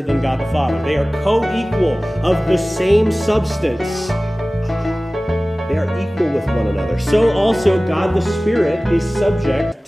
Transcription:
0.08 fingered electric bass A1, grand piano E3 E4 E5
0.39 grand piano A3 A4 C#5
0.52 fingered electric bass E2
0.68 grand piano E3 E4 E5
0.83 grand piano A3 A4 C#5
0.96 fingered electric bass D2
1.13 grand piano A3 A4 D5
1.42 grand piano F#3 F#4 F#5
1.71 fingered electric bass A1, grand piano A3 A4 D5
2.02 grand piano A3 A4 D5
2.16 fingered electric bass A1
2.31 grand piano E3 E4 E5
2.47 grand piano E3 E4 E5
2.76 grand piano A3 A4 C#5
2.90 fingered electric bass E2
3.06 grand piano E3 E4 E5
3.20 grand piano A3 A4 C#5
3.34 fingered electric bass D2
3.50 grand piano A3 A4 D5
3.80 grand piano F#3 F#4 F#5
4.09 fingered electric bass A1, grand piano A3 A4 D5
4.38 grand piano A3 A4 D5
4.53 fingered electric bass A1
4.69 grand piano E3 E4 E5
4.84 grand piano E3 E4 E5
5.13 grand piano A3 A4 C#5
5.28 fingered electric bass E2, grand piano A3 A4 C#5
5.58 grand piano A3 A4 C#5
5.72 fingered electric bass F#2
5.88 grand piano A#3 A#4 C#5
6.17 grand piano E3 E4 E5
6.46 fingered electric bass C#2, grand piano A#3 A#4 C#5
6.78 grand piano A#3 A#4 C#5
6.91 fingered electric bass B1
7.07 grand piano D3 D4 D5
7.22 grand piano D3 D4 D5
7.51 grand piano F#3 F#4 B4
7.65 fingered electric bass F#2, grand piano F#3 F#4 B4
7.97 grand piano F#3 F#4 B4
8.10 fingered electric bass E2
8.25 grand piano G#3 G#4 B4
8.55 grand piano E3 E4 E5
8.84 fingered electric bass B1, grand piano G#3 G#4 B4
9.15 grand piano G#3 G#4 B4
9.28 fingered electric bass A1
9.44 grand piano E3 E4 E5
9.59 grand piano E3 E4 E5

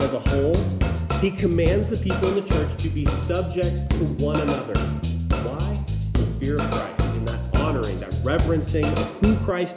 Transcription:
0.12 shaker
0.26 fingered electric bass F#1, kick, cross-stick, closed hi-hat, shaker
0.40 shaker
0.54 fingered electric bass F#2, kick, closed hi-hat, shaker
0.69 shaker
0.81 fingered electric bass E2, kick, cross-stick, closed hi-hat, shaker
0.94 shaker
1.10 fingered electric bass C#2, cross-stick, closed hi-hat, shaker
1.24 shaker
1.38 fingered electric bass A1, closed hi-hat, shaker
1.51 fingered electric bass F#1, shaker
1.66 fingered electric bass E1, kick, closed hi-hat, shaker
1.81 shaker
1.94 fingered electric bass E1, closed hi-hat, shaker
2.07 cross-stick, shaker
2.23 cross-stick, closed hi-hat, shaker
2.35 shaker
2.50 fingered electric bass E1, kick, cross-stick, closed hi-hat, shaker
2.65 shaker
2.78 fingered electric bass F#1, closed hi-hat, shaker
2.94 shaker
3.06 fingered electric bass E1, kick, cross-stick, closed hi-hat, shaker
3.19 shaker
3.34 closed hi-hat, shaker
3.49 shaker
3.62 fingered electric bass C#2, closed hi-hat, shaker
3.75 shaker
3.90 fingered electric bass D2, kick, closed hi-hat, shaker
4.05 shaker
4.19 fingered electric bass D2, closed hi-hat, shaker
4.32 cross-stick, shaker
4.47 cross-stick, closed hi-hat, shaker
4.61 shaker
4.75 fingered electric bass D2, kick, cross-stick, closed hi-hat, shaker
4.89 shaker
5.03 fingered electric bass E2, closed hi-hat, shaker
5.19 shaker
5.30 fingered electric bass D2, kick, cross-stick, closed hi-hat, shaker
5.44 shaker
5.59 fingered electric bass C#2, closed hi-hat, shaker
5.74 shaker
5.87 fingered electric bass G#1, closed hi-hat, shaker
6.00 shaker
6.15 fingered electric bass A1, kick, closed hi-hat, shaker
6.30 shaker
6.43 fingered electric bass A1, closed hi-hat, shaker
6.56 cross-stick, shaker
6.71 cross-stick, closed hi-hat, shaker
6.84 shaker
6.99 fingered electric bass A1, kick, cross-stick, closed hi-hat, shaker
7.13 shaker
7.27 fingered electric bass B1, closed hi-hat, shaker
7.43 shaker
7.54 fingered electric bass A1, kick, cross-stick, closed hi-hat, shaker
7.68 shaker
7.83 closed hi-hat, shaker
7.97 shaker
8.11 fingered electric bass E1, closed hi-hat, shaker
8.24 shaker
8.39 fingered electric bass F#1, kick, closed hi-hat, shaker
8.54 shaker
8.67 fingered electric bass F#1, closed hi-hat, shaker
8.80 cross-stick, shaker
8.96 cross-stick, closed hi-hat, shaker
9.09 shaker
9.24 fingered electric bass F#1, kick, cross-stick, closed hi-hat, shaker
9.38 shaker

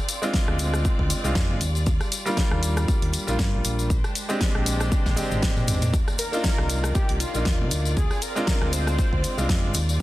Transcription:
Already playing: string section C4 F4 D5
0.09 open hi-hat, tambourine, cabasa
0.22 grand piano G#3 C4 D4 F4, tambourine, cabasa
0.34 kick, snare, tambourine, cabasa
0.48 fingered electric bass D2, cross-stick
0.59 open hi-hat, tambourine, cabasa
0.73 cross-stick, tambourine, cabasa
0.85 kick, tambourine, cabasa
0.99 fingered electric bass D2, kick
1.10 open hi-hat, tambourine, cabasa
1.24 fingered electric bass C2, grand piano G#3 C4 D4 F4, tambourine, cabasa
1.35 fingered electric bass F2, kick, snare, tambourine, cabasa
1.50 fingered electric bass G#1
1.61 fingered electric bass D#2, string section G3, open hi-hat, tambourine, cabasa
1.75 tambourine, cabasa
1.86 kick, tambourine, cabasa
2.01 cross-stick, tambourine
2.12 open hi-hat, tambourine, cabasa
2.25 grand piano G3 A#3 D4 F4, tambourine, cabasa
2.37 kick, snare, tambourine, cabasa
2.51 fingered electric bass D#2, cross-stick
2.63 open hi-hat, tambourine, cabasa
2.77 cross-stick, tambourine, cabasa
2.88 muted fingered electric bass stroke, kick, tambourine, cabasa
3.02 fingered electric bass D#2, open hi-hat
3.13 open hi-hat, tambourine, cabasa
3.27 fingered electric bass A#1, grand piano G3 A#3 D4 F4, tambourine, cabasa
3.39 fingered electric bass G2, kick, snare, tambourine, cabasa
3.53 fingered electric bass A#1
3.65 fingered electric bass A#1, open hi-hat, tambourine, cabasa
3.79 tambourine, cabasa
3.90 string section G#3 D4 G4 C5, kick, tambourine, cabasa
4.04 cross-stick, tambourine
4.15 open hi-hat, tambourine, cabasa
4.29 grand piano G#3 C4 D4 G4, tambourine, cabasa
4.41 kick, snare, tambourine, cabasa
4.55 fingered electric bass A#1, cross-stick
4.66 open hi-hat, tambourine, cabasa
4.80 cross-stick, tambourine, cabasa
4.92 kick, high tom, tambourine, cabasa
5.06 fingered electric bass A#1, kick, snare, high tom, tambourine
5.16 grand piano G#3 C4 D4 G4, open hi-hat, high tom, tambourine, cabasa
5.31 fingered electric bass G#1, mid tom, tambourine, cabasa
5.42 kick, snare, mid tom, tambourine, cabasa
5.57 fingered electric bass A#2, mid tom, tambourine
5.68 fingered electric bass G#1, mid tom, open hi-hat, tambourine, cabasa
5.82 fingered electric bass A#2, mid tom, open hi-hat, tambourine, cabasa
5.93 string section D#3 A#3 F4 D5, kick, tambourine, cabasa
6.08 cross-stick, tambourine
6.19 analog synth lead A#4, open hi-hat, tambourine, cabasa
6.32 grand piano A#3 D4 D#4 F4, tambourine, cabasa
6.44 kick, snare, tambourine, cabasa
6.58 fingered electric bass C2, cross-stick
6.70 open hi-hat, tambourine, cabasa
6.84 cross-stick, tambourine, cabasa
6.94 analog synth lead G4, muted fingered electric bass stroke, kick, tambourine, cabasa
7.09 fingered electric bass C2, open hi-hat
7.20 analog synth lead F4, open hi-hat, tambourine, cabasa
7.34 fingered electric bass A#1, grand piano A#3 D4 D#4 F4, tambourine, cabasa
7.45 fingered electric bass D#2, kick, snare, tambourine, cabasa
7.60 fingered electric bass C3
7.71 fingered electric bass D2, open hi-hat, tambourine, cabasa
7.85 tambourine, cabasa
7.97 string section C4, analog synth lead G#4, kick, tambourine, cabasa
8.11 cross-stick, tambourine
8.22 analog synth lead A#4, open hi-hat, tambourine, cabasa
8.35 grand piano G#3 C4 D4 F4, tambourine, cabasa
8.47 kick, snare, tambourine, cabasa
8.62 fingered electric bass D2, cross-stick
8.73 analog synth lead C5, open hi-hat, tambourine, cabasa
8.87 cross-stick, tambourine, cabasa
8.98 kick, tambourine, cabasa
9.13 fingered electric bass D2, kick
9.24 open hi-hat, tambourine, cabasa
9.38 fingered electric bass C2, grand piano G#3 C4 D4 F4, tambourine, cabasa
9.49 fingered electric bass F2, kick, snare, tambourine, cabasa
9.64 fingered electric bass G#1
9.74 fingered electric bass D#2, string section G3, open hi-hat, tambourine, cabasa
9.89 tambourine, cabasa

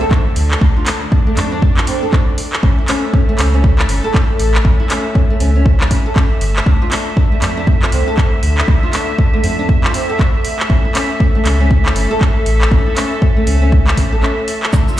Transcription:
Already playing: string section D3 A3 E5, impact
0.01 nylon-string guitar A4
0.11 nylon-string guitar D4, kick, clap
0.36 sub bass D2, open hi-hat
0.51 clap
0.61 sub bass D2, string section D4, nylon-string guitar D4, kick
0.77 nylon-string guitar F4
0.86 nylon-string guitar D4, clap, open hi-hat
1.12 nylon-string guitar D4, kick
1.27 nylon-string guitar A3
1.37 sub bass F2, nylon-string guitar D4, clap, open hi-hat
1.52 nylon-string guitar D4
1.62 kick
1.77 nylon-string guitar F4, clap
1.87 nylon-string guitar C4, open hi-hat
2.03 nylon-string guitar A4
2.13 nylon-string guitar D4, kick, clap
2.38 open hi-hat
2.53 clap
2.63 sub bass A1, nylon-string guitar C#4, string section A4 E5, kick
2.78 nylon-string guitar E4
2.88 nylon-string guitar C#4, clap, open hi-hat
3.14 nylon-string guitar C#4, kick
3.29 nylon-string guitar A3
3.39 sub bass C#2, nylon-string guitar C#4, clap, open hi-hat
3.54 nylon-string guitar C#4
3.64 kick
3.79 nylon-string guitar E4, clap
3.89 sub bass G1, nylon-string guitar C#4, open hi-hat
4.04 nylon-string guitar A4
4.14 nylon-string guitar C#4, kick, clap
4.39 sub bass A1, open hi-hat
4.55 clap
4.65 sub bass A1, nylon-string guitar C#4, kick
4.80 nylon-string guitar E4
4.90 nylon-string guitar C#4, clap, open hi-hat
5.15 nylon-string guitar C#4, kick
5.30 nylon-string guitar A3
5.40 sub bass C#2, nylon-string guitar C#4, open hi-hat
5.56 nylon-string guitar C#4
5.66 kick
5.81 nylon-string guitar E4, clap
5.91 nylon-string guitar C#4, kick, open hi-hat
6.06 nylon-string guitar A4
6.16 nylon-string guitar C#4, kick, clap
6.41 sub bass G1, open hi-hat
6.56 clap
6.66 sub bass D2, string section D3, nylon-string guitar D4, kick
6.82 nylon-string guitar F4
6.92 nylon-string guitar D4, clap, open hi-hat
7.17 nylon-string guitar D4, kick
7.32 nylon-string guitar A3
7.42 sub bass F2, nylon-string guitar D4, clap, open hi-hat
7.57 nylon-string guitar D4
7.67 kick
7.82 nylon-string guitar F4, clap
7.92 sub bass C2, nylon-string guitar C4, open hi-hat
8.08 nylon-string guitar A4
8.18 nylon-string guitar D4, kick, clap
8.43 sub bass D2, open hi-hat
8.58 clap
8.68 sub bass D2, nylon-string guitar D4, kick
8.83 nylon-string guitar F4
8.93 nylon-string guitar D4, clap, open hi-hat
9.18 nylon-string guitar D4, kick
9.33 nylon-string guitar A3
9.44 sub bass F2, nylon-string guitar D4, open hi-hat
9.59 nylon-string guitar D4
9.69 kick
9.84 nylon-string guitar F4, clap
9.94 nylon-string guitar C4, open hi-hat
10.09 nylon-string guitar A4
10.19 nylon-string guitar D4, kick, clap
10.45 open hi-hat
10.60 clap
10.70 sub bass A1, string section A3 A4, nylon-string guitar C#4, kick
10.85 nylon-string guitar E4
10.95 nylon-string guitar C#4, clap, open hi-hat
11.20 nylon-string guitar C#4, kick
11.35 nylon-string guitar A3
11.45 sub bass C#2, nylon-string guitar C#4, clap, open hi-hat
11.60 nylon-string guitar C#4
11.71 kick
11.86 nylon-string guitar E4, clap
11.96 sub bass G1, nylon-string guitar C#4, open hi-hat
12.11 nylon-string guitar A4
12.21 nylon-string guitar C#4, kick, clap
12.46 sub bass A1, open hi-hat
12.61 clap
12.71 sub bass A1, nylon-string guitar C#4, kick
12.86 nylon-string guitar E4
12.97 nylon-string guitar C#4, clap, open hi-hat
13.22 nylon-string guitar C#4, kick
13.37 nylon-string guitar A3
13.47 sub bass C#2, nylon-string guitar C#4, open hi-hat
13.62 nylon-string guitar C#4
13.72 kick
13.87 nylon-string guitar E4, clap
13.97 sub bass A1, nylon-string guitar C#4, kick, open hi-hat
14.12 nylon-string guitar A4
14.22 nylon-string guitar C#4, clap
14.48 open hi-hat
14.63 clap
14.73 sub bass D2, string section D3 E5, nylon-string guitar D4, kick, darbuka tek, darbuka dum, shaker
14.88 nylon-string guitar F4, shaker

